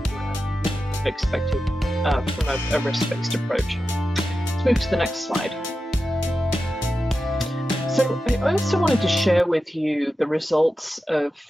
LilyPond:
<<
  \new Staff \with { instrumentName = "Twelve-string acoustic guitar" } { \time 4/4 \key f \lydian \tempo 4 = 102 <g b d' g' a'>8 <d' g' a'>8 <g b d' g' a'>8 <d' g' a'>8 <c' ees' a' c''>8 <ees' a' c''>8 <f c' ees' a' c''>8 <ees' a' c''>8 | \key bes \lydian <bes d' f' a'>8 <d' f' a'>8 <bes d' f' a'>8 <d' f' a'>8 <bes d' f' a'>8 <d' f' a'>8 <bes d' f' a'>8 <d' f' a'>8 | <f a c' e' a'>8 <c' e' a'>8 <f a c' e' a'>8 <c' e' a'>8 <a c' e' a'>8 <c' e' a'>8 <f a c' e' a'>8 <c' e' a'>8 | <c e g d' e' c''>8 <g d' e' c''>8 <c e g d' e' c''>8 <g d' e' c''>8 <g d' e' c''>8 <g d' e' c''>8 <c e g d' e' c''>8 <g d' e' c''>8 | }
  \new Staff \with { instrumentName = "Picked electric bass" } { \clef bass \time 4/4 \key f \lydian g,,2 f,,8 f,,8 f,4 | \key bes \lydian bes,,8 bes,4. f,2 | f,,8 r4. f,,4. bes,,8 | c,8 c4. g,2 | }
  \new DrumStaff \with { instrumentName = "Drums" } \drummode { \time 4/4 <hh bd>8 hh8 <hh sn>8 hh8 bd8 bd16 bd16 bd8 bd16 sn16 | <cymc bd>8 hh8 <hh sn>8 hh8 <hh bd>8 hh8 <hh sn>8 hh8 | <hh bd>8 hh8 <hh sn>8 hh8 <hh bd>8 hh8 <hh sn>8 hh8 | <hh bd>8 hh8 <hh sn>8 hh8 <hh bd>8 hh8 <hh sn>8 hh8 | }
>>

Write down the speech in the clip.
uh, you wouldn't have expected uh, from a, a risk-based approach. Let's move to the next slide. So I also wanted to share with you the results of